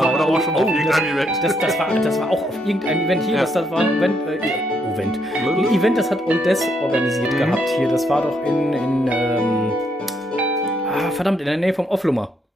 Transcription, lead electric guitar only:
0, 0, Header, 1, 2, 480
1, 0, Start_track
1, 0, Key_signature, 2, "major"
1, 0, Tempo, 623053
1, 29, Time_signature, 6, 3, 24, 8
1, 8637, End_track
2, 0, Start_track
2, 0, Title_t, "Lead electric guitar"
2, 0, Program_c, 0, 29
2, 33, Note_on_c, 0, 81, 91
2, 265, Note_off_c, 0, 81, 0
2, 269, Note_on_c, 0, 79, 79
2, 502, Note_off_c, 0, 79, 0
2, 522, Note_on_c, 0, 81, 80
2, 748, Note_off_c, 0, 81, 0
2, 751, Note_on_c, 0, 80, 95
2, 982, Note_off_c, 0, 80, 0
2, 985, Note_on_c, 0, 79, 101
2, 1221, Note_off_c, 0, 79, 0
2, 1234, Note_on_c, 0, 78, 114
2, 1246, Note_on_c, 0, 76, 88
2, 1466, Note_off_c, 0, 78, 0
2, 1916, Note_off_c, 0, 76, 0
2, 1916, Note_on_c, 0, 74, 88
2, 2212, Note_on_c, 0, 78, 85
2, 2229, Note_off_c, 0, 74, 0
2, 2930, Note_on_c, 0, 74, 76
2, 2945, Note_off_c, 0, 78, 0
2, 3412, Note_on_c, 0, 78, 90
2, 3416, Note_off_c, 0, 74, 0
2, 4115, Note_off_c, 0, 78, 0
2, 4124, Note_on_c, 0, 78, 106
2, 4861, Note_off_c, 0, 78, 0
2, 4863, Note_on_c, 0, 74, 85
2, 5091, Note_off_c, 0, 74, 0
2, 5094, Note_on_c, 0, 76, 95
2, 5331, Note_off_c, 0, 76, 0
2, 5346, Note_on_c, 0, 73, 94
2, 5577, Note_off_c, 0, 73, 0
2, 5585, Note_on_c, 0, 74, 96
2, 5817, Note_off_c, 0, 74, 0
2, 5829, Note_on_c, 0, 76, 94
2, 7023, Note_on_c, 0, 78, 107
2, 7047, Note_off_c, 0, 76, 0
2, 7996, Note_off_c, 0, 78, 0
2, 8003, Note_on_c, 0, 79, 94
2, 8637, Note_off_c, 0, 79, 0
2, 8637, End_track
0, 0, End_of_file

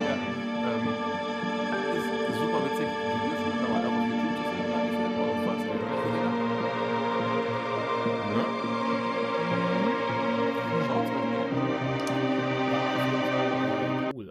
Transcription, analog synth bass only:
0, 0, Header, 1, 2, 480
1, 0, Start_track
1, 0, Key_signature, -2, "minor"
1, 0, Tempo, 576923
1, 2383, Time_signature, 5, 2, 24, 8
1, 11742, End_track
2, 0, Start_track
2, 0, Title_t, "Analog synth bass"
2, 0, Program_c, 0, 38
2, 0, Note_on_c, 0, 43, 90
2, 127, Note_off_c, 0, 43, 0
2, 220, Note_on_c, 0, 43, 47
2, 365, Note_off_c, 0, 43, 0
2, 462, Note_on_c, 0, 43, 45
2, 606, Note_off_c, 0, 43, 0
2, 705, Note_on_c, 0, 43, 62
2, 848, Note_off_c, 0, 43, 0
2, 946, Note_on_c, 0, 43, 45
2, 1089, Note_off_c, 0, 43, 0
2, 1185, Note_on_c, 0, 43, 66
2, 1328, Note_off_c, 0, 43, 0
2, 1425, Note_on_c, 0, 43, 47
2, 1569, Note_off_c, 0, 43, 0
2, 1667, Note_on_c, 0, 43, 42
2, 1810, Note_off_c, 0, 43, 0
2, 1904, Note_on_c, 0, 43, 65
2, 2048, Note_off_c, 0, 43, 0
2, 2148, Note_on_c, 0, 55, 45
2, 2290, Note_off_c, 0, 55, 0
2, 2378, Note_on_c, 0, 43, 63
2, 2523, Note_off_c, 0, 43, 0
2, 2623, Note_on_c, 0, 43, 46
2, 2767, Note_off_c, 0, 43, 0
2, 2862, Note_on_c, 0, 43, 48
2, 3006, Note_off_c, 0, 43, 0
2, 3096, Note_on_c, 0, 43, 63
2, 3242, Note_off_c, 0, 43, 0
2, 3341, Note_on_c, 0, 43, 46
2, 3485, Note_off_c, 0, 43, 0
2, 3576, Note_on_c, 0, 43, 69
2, 3722, Note_off_c, 0, 43, 0
2, 3820, Note_on_c, 0, 43, 49
2, 3965, Note_off_c, 0, 43, 0
2, 4057, Note_on_c, 0, 43, 46
2, 4203, Note_off_c, 0, 43, 0
2, 4293, Note_on_c, 0, 43, 72
2, 4440, Note_off_c, 0, 43, 0
2, 4537, Note_on_c, 0, 55, 46
2, 4682, Note_off_c, 0, 55, 0
2, 4781, Note_on_c, 0, 46, 68
2, 4925, Note_off_c, 0, 46, 0
2, 5023, Note_on_c, 0, 46, 51
2, 5167, Note_off_c, 0, 46, 0
2, 5261, Note_on_c, 0, 46, 51
2, 5405, Note_off_c, 0, 46, 0
2, 5494, Note_on_c, 0, 46, 73
2, 5641, Note_off_c, 0, 46, 0
2, 5739, Note_on_c, 0, 46, 46
2, 5884, Note_off_c, 0, 46, 0
2, 5987, Note_on_c, 0, 46, 71
2, 6129, Note_off_c, 0, 46, 0
2, 6224, Note_on_c, 0, 46, 51
2, 6368, Note_off_c, 0, 46, 0
2, 6462, Note_on_c, 0, 46, 49
2, 6606, Note_off_c, 0, 46, 0
2, 6703, Note_on_c, 0, 46, 75
2, 6847, Note_off_c, 0, 46, 0
2, 6946, Note_on_c, 0, 58, 48
2, 7089, Note_off_c, 0, 58, 0
2, 7185, Note_on_c, 0, 46, 70
2, 7328, Note_off_c, 0, 46, 0
2, 7424, Note_on_c, 0, 46, 55
2, 7568, Note_off_c, 0, 46, 0
2, 7669, Note_on_c, 0, 46, 49
2, 7811, Note_off_c, 0, 46, 0
2, 7910, Note_on_c, 0, 46, 67
2, 8052, Note_off_c, 0, 46, 0
2, 8152, Note_on_c, 0, 46, 51
2, 8293, Note_off_c, 0, 46, 0
2, 8396, Note_on_c, 0, 46, 73
2, 8536, Note_off_c, 0, 46, 0
2, 8626, Note_on_c, 0, 46, 50
2, 8769, Note_off_c, 0, 46, 0
2, 8866, Note_on_c, 0, 46, 49
2, 9009, Note_off_c, 0, 46, 0
2, 9101, Note_on_c, 0, 46, 70
2, 9246, Note_off_c, 0, 46, 0
2, 9341, Note_on_c, 0, 58, 52
2, 9486, Note_off_c, 0, 58, 0
2, 9583, Note_on_c, 0, 48, 75
2, 9727, Note_off_c, 0, 48, 0
2, 9824, Note_on_c, 0, 48, 54
2, 9968, Note_off_c, 0, 48, 0
2, 10065, Note_on_c, 0, 48, 51
2, 10208, Note_off_c, 0, 48, 0
2, 10300, Note_on_c, 0, 48, 70
2, 10445, Note_off_c, 0, 48, 0
2, 10542, Note_on_c, 0, 48, 48
2, 10686, Note_off_c, 0, 48, 0
2, 10775, Note_on_c, 0, 48, 69
2, 10921, Note_off_c, 0, 48, 0
2, 11018, Note_on_c, 0, 48, 54
2, 11163, Note_off_c, 0, 48, 0
2, 11259, Note_on_c, 0, 48, 49
2, 11404, Note_off_c, 0, 48, 0
2, 11496, Note_on_c, 0, 48, 75
2, 11642, Note_off_c, 0, 48, 0
2, 11742, End_track
0, 0, End_of_file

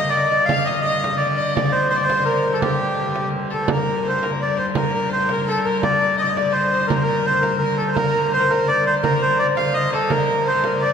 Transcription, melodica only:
0, 0, Header, 1, 2, 480
1, 0, Start_track
1, 0, Key_signature, -2, "minor"
1, 0, Tempo, 356083
1, 656, Time_signature, 3, 2, 24, 8
1, 14742, End_track
2, 0, Start_track
2, 0, Title_t, "Melodica"
2, 0, Program_c, 0, 22
2, 128, Note_on_c, 0, 74, 96
2, 597, Note_off_c, 0, 74, 0
2, 608, Note_on_c, 0, 77, 95
2, 854, Note_off_c, 0, 77, 0
2, 868, Note_on_c, 0, 75, 86
2, 1073, Note_off_c, 0, 75, 0
2, 1093, Note_on_c, 0, 75, 97
2, 1560, Note_off_c, 0, 75, 0
2, 1579, Note_on_c, 0, 74, 90
2, 2073, Note_off_c, 0, 74, 0
2, 2093, Note_on_c, 0, 74, 87
2, 2315, Note_on_c, 0, 72, 87
2, 2319, Note_off_c, 0, 74, 0
2, 2536, Note_off_c, 0, 72, 0
2, 2556, Note_on_c, 0, 72, 88
2, 2641, Note_on_c, 0, 74, 75
2, 2654, Note_off_c, 0, 72, 0
2, 2736, Note_on_c, 0, 72, 87
2, 2751, Note_off_c, 0, 74, 0
2, 3021, Note_off_c, 0, 72, 0
2, 3037, Note_on_c, 0, 70, 79
2, 3407, Note_on_c, 0, 69, 70
2, 3419, Note_off_c, 0, 70, 0
2, 3520, Note_on_c, 0, 67, 79
2, 3524, Note_off_c, 0, 69, 0
2, 4435, Note_off_c, 0, 67, 0
2, 4772, Note_on_c, 0, 69, 76
2, 5002, Note_off_c, 0, 69, 0
2, 5031, Note_on_c, 0, 70, 78
2, 5499, Note_off_c, 0, 70, 0
2, 5508, Note_on_c, 0, 72, 78
2, 5700, Note_on_c, 0, 70, 68
2, 5730, Note_off_c, 0, 72, 0
2, 5807, Note_off_c, 0, 70, 0
2, 5960, Note_on_c, 0, 74, 78
2, 6173, Note_off_c, 0, 74, 0
2, 6181, Note_on_c, 0, 72, 74
2, 6288, Note_off_c, 0, 72, 0
2, 6428, Note_on_c, 0, 70, 79
2, 6638, Note_off_c, 0, 70, 0
2, 6658, Note_on_c, 0, 70, 73
2, 6882, Note_off_c, 0, 70, 0
2, 6905, Note_on_c, 0, 72, 84
2, 7149, Note_off_c, 0, 72, 0
2, 7172, Note_on_c, 0, 70, 77
2, 7382, Note_on_c, 0, 69, 84
2, 7402, Note_off_c, 0, 70, 0
2, 7623, Note_on_c, 0, 70, 80
2, 7628, Note_off_c, 0, 69, 0
2, 7861, Note_on_c, 0, 74, 87
2, 7868, Note_off_c, 0, 70, 0
2, 8307, Note_off_c, 0, 74, 0
2, 8338, Note_on_c, 0, 75, 88
2, 8375, Note_on_c, 0, 74, 78
2, 8400, Note_off_c, 0, 75, 0
2, 8447, Note_off_c, 0, 74, 0
2, 8467, Note_on_c, 0, 75, 88
2, 8579, Note_on_c, 0, 74, 81
2, 8587, Note_off_c, 0, 75, 0
2, 8792, Note_on_c, 0, 72, 88
2, 8802, Note_off_c, 0, 74, 0
2, 9251, Note_off_c, 0, 72, 0
2, 9262, Note_on_c, 0, 70, 83
2, 9366, Note_on_c, 0, 72, 72
2, 9378, Note_off_c, 0, 70, 0
2, 9474, Note_off_c, 0, 72, 0
2, 9477, Note_on_c, 0, 70, 91
2, 9783, Note_off_c, 0, 70, 0
2, 9789, Note_on_c, 0, 72, 93
2, 9994, Note_on_c, 0, 70, 76
2, 10031, Note_off_c, 0, 72, 0
2, 10195, Note_off_c, 0, 70, 0
2, 10216, Note_on_c, 0, 70, 86
2, 10474, Note_on_c, 0, 69, 75
2, 10485, Note_off_c, 0, 70, 0
2, 10615, Note_on_c, 0, 72, 58
2, 10637, Note_off_c, 0, 69, 0
2, 10715, Note_on_c, 0, 70, 91
2, 10724, Note_off_c, 0, 72, 0
2, 11222, Note_off_c, 0, 70, 0
2, 11237, Note_on_c, 0, 72, 89
2, 11460, Note_on_c, 0, 70, 78
2, 11475, Note_off_c, 0, 72, 0
2, 11698, Note_on_c, 0, 74, 91
2, 11707, Note_off_c, 0, 70, 0
2, 11922, Note_off_c, 0, 74, 0
2, 11956, Note_on_c, 0, 72, 85
2, 12060, Note_off_c, 0, 72, 0
2, 12174, Note_on_c, 0, 70, 85
2, 12424, Note_off_c, 0, 70, 0
2, 12428, Note_on_c, 0, 72, 84
2, 12647, Note_off_c, 0, 72, 0
2, 12658, Note_on_c, 0, 74, 89
2, 12766, Note_off_c, 0, 74, 0
2, 12898, Note_on_c, 0, 77, 87
2, 13122, Note_off_c, 0, 77, 0
2, 13128, Note_on_c, 0, 75, 101
2, 13356, Note_off_c, 0, 75, 0
2, 13398, Note_on_c, 0, 69, 87
2, 13629, Note_on_c, 0, 70, 91
2, 13636, Note_off_c, 0, 69, 0
2, 14118, Note_off_c, 0, 70, 0
2, 14118, Note_on_c, 0, 72, 91
2, 14352, Note_on_c, 0, 70, 79
2, 14356, Note_off_c, 0, 72, 0
2, 14584, Note_on_c, 0, 74, 91
2, 14593, Note_off_c, 0, 70, 0
2, 14742, Note_off_c, 0, 74, 0
2, 14742, End_track
0, 0, End_of_file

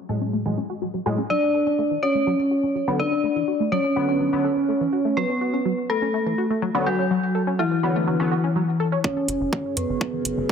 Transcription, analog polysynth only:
0, 0, Header, 1, 2, 480
1, 0, Start_track
1, 0, Tempo, 483871
1, 1291, Time_signature, 4, 2, 24, 8
1, 10429, End_track
2, 0, Start_track
2, 0, Title_t, "Analog polysynth"
2, 0, Program_c, 0, 90
2, 89, Note_on_c, 0, 45, 75
2, 89, Note_on_c, 0, 54, 69
2, 89, Note_on_c, 0, 56, 81
2, 423, Note_off_c, 0, 45, 0
2, 423, Note_off_c, 0, 54, 0
2, 423, Note_off_c, 0, 56, 0
2, 452, Note_on_c, 0, 45, 77
2, 452, Note_on_c, 0, 54, 70
2, 452, Note_on_c, 0, 56, 85
2, 582, Note_off_c, 0, 45, 0
2, 582, Note_off_c, 0, 54, 0
2, 582, Note_off_c, 0, 56, 0
2, 1050, Note_on_c, 0, 45, 93
2, 1051, Note_on_c, 0, 54, 88
2, 1051, Note_on_c, 0, 56, 103
2, 1184, Note_off_c, 0, 45, 0
2, 1184, Note_off_c, 0, 54, 0
2, 1184, Note_off_c, 0, 56, 0
2, 2853, Note_on_c, 0, 50, 86
2, 2853, Note_on_c, 0, 54, 82
2, 2854, Note_on_c, 0, 59, 98
2, 2982, Note_off_c, 0, 50, 0
2, 2982, Note_off_c, 0, 54, 0
2, 2983, Note_off_c, 0, 59, 0
2, 3931, Note_on_c, 0, 50, 74
2, 3931, Note_on_c, 0, 54, 68
2, 3931, Note_on_c, 0, 59, 84
2, 4264, Note_off_c, 0, 50, 0
2, 4264, Note_off_c, 0, 54, 0
2, 4264, Note_off_c, 0, 59, 0
2, 4293, Note_on_c, 0, 50, 78
2, 4293, Note_on_c, 0, 54, 72
2, 4293, Note_on_c, 0, 59, 86
2, 4422, Note_off_c, 0, 50, 0
2, 4422, Note_off_c, 0, 54, 0
2, 4422, Note_off_c, 0, 59, 0
2, 6692, Note_on_c, 0, 50, 86
2, 6692, Note_on_c, 0, 54, 82
2, 6692, Note_on_c, 0, 59, 97
2, 6822, Note_off_c, 0, 50, 0
2, 6822, Note_off_c, 0, 54, 0
2, 6822, Note_off_c, 0, 59, 0
2, 7769, Note_on_c, 0, 50, 75
2, 7769, Note_on_c, 0, 54, 69
2, 7769, Note_on_c, 0, 59, 85
2, 8103, Note_off_c, 0, 50, 0
2, 8103, Note_off_c, 0, 54, 0
2, 8103, Note_off_c, 0, 59, 0
2, 8132, Note_on_c, 0, 50, 77
2, 8132, Note_on_c, 0, 54, 71
2, 8132, Note_on_c, 0, 59, 89
2, 8262, Note_off_c, 0, 50, 0
2, 8262, Note_off_c, 0, 54, 0
2, 8262, Note_off_c, 0, 59, 0
2, 10429, End_track
0, 0, End_of_file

